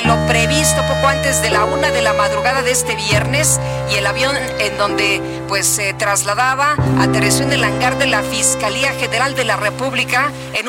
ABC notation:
X:1
M:6/8
L:1/16
Q:3/8=33
K:C
V:1 name="Violin"
^d6 ^c4 B A | c8- c2 z2 | c12 |]
V:2 name="Grand piano"
^D,,6 [^FA]6 | C,,6 [EG]6 | [C,,C,CEGe]12 |]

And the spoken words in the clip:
lo previsto, poco antes de la una de la madrugada de este viernes, y el avión en donde pues se trasladaba aterrizó en el hangar de la Fiscalía General de la República en